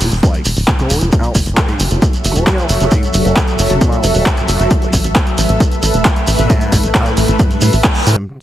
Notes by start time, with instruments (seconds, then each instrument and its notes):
0.01 analog synth bass E1, open hi-hat, shekere
0.12 analog synth bass E1, closed hi-hat, shekere
0.23 kick, closed hi-hat, shekere
0.34 closed hi-hat, shekere
0.45 analog synth bass E1, open hi-hat, shekere
0.56 analog synth bass D1, open hi-hat, shekere
0.68 kick, clap, shekere
0.79 closed hi-hat, shekere
0.90 analog synth bass E1, open hi-hat, shekere
1.01 analog synth bass E1, closed hi-hat, shekere
1.12 ambient pad F#3 F#4 A4 E5, kick, closed hi-hat, shekere
1.23 closed hi-hat, shekere
1.35 analog synth bass F#1, kick, open hi-hat, shekere
1.46 analog synth bass F#1, closed hi-hat, shekere
1.57 kick, clap, closed hi-hat, shekere
1.68 closed hi-hat, shekere
1.80 analog synth bass F#1, open hi-hat, shekere
1.91 analog synth bass F#1, closed hi-hat, shekere
2.02 kick, closed hi-hat, shekere
2.13 closed hi-hat, shekere
2.25 analog synth bass F#1, open hi-hat, shekere
2.36 analog synth bass E1, closed hi-hat, shekere
2.47 kick, clap, closed hi-hat, shekere
2.58 closed hi-hat, shekere
2.69 analog synth bass F#1, open hi-hat, shekere
2.80 analog synth bass F#1, closed hi-hat, shekere
2.91 kick, closed hi-hat, shekere
3.03 closed hi-hat, shekere
3.14 analog synth bass F#1, open hi-hat, shekere
3.25 analog synth bass F#1, closed hi-hat, shekere
3.36 kick, clap, closed hi-hat, shekere
3.48 closed hi-hat, shekere
3.59 analog synth bass F#1, open hi-hat, shekere
3.70 analog synth bass F#1, closed hi-hat, shekere
3.81 kick, closed hi-hat, shekere
3.92 closed hi-hat, shekere
4.04 analog synth bass F#1, open hi-hat, shekere
4.14 analog synth bass E1, open hi-hat, shekere
4.26 kick, clap, shekere
4.37 closed hi-hat, shekere
4.48 analog synth bass F#1, open hi-hat, shekere
4.60 analog synth bass F#1, closed hi-hat, shekere
4.70 ambient pad A3 B4, kick, closed hi-hat, shekere
4.82 closed hi-hat, shekere
4.93 analog synth bass A1, kick, open hi-hat, shekere
5.04 analog synth bass A1, closed hi-hat, shekere
5.16 kick, clap, closed hi-hat, shekere
5.26 closed hi-hat, shekere
5.38 analog synth bass A1, open hi-hat, shekere
5.49 analog synth bass A1, closed hi-hat, shekere
5.60 kick, closed hi-hat, shekere
5.72 closed hi-hat, shekere
5.83 analog synth bass A1, open hi-hat, shekere
5.94 analog synth bass E1, closed hi-hat, shekere
6.05 kick, clap, closed hi-hat, shekere
6.16 closed hi-hat, shekere
6.27 analog synth bass A1, open hi-hat, shekere
6.39 analog synth bass A1, closed hi-hat, shekere
6.50 kick, closed hi-hat, shekere
6.61 closed hi-hat, shekere
6.72 analog synth bass A1, kick, open hi-hat, shekere
6.83 analog synth bass A1, closed hi-hat, shekere
6.95 kick, clap, closed hi-hat, shekere
7.05 closed hi-hat, shekere
7.17 analog synth bass A1, open hi-hat, shekere
7.28 analog synth bass A1, closed hi-hat, shekere
7.39 kick, closed hi-hat, shekere
7.51 closed hi-hat, shekere
7.61 analog synth bass A2, open hi-hat, shekere
7.73 analog synth bass A1, open hi-hat, shekere
7.84 kick, clap, closed hi-hat, shekere
7.95 closed hi-hat, shekere
8.07 analog synth bass A2, open hi-hat, shekere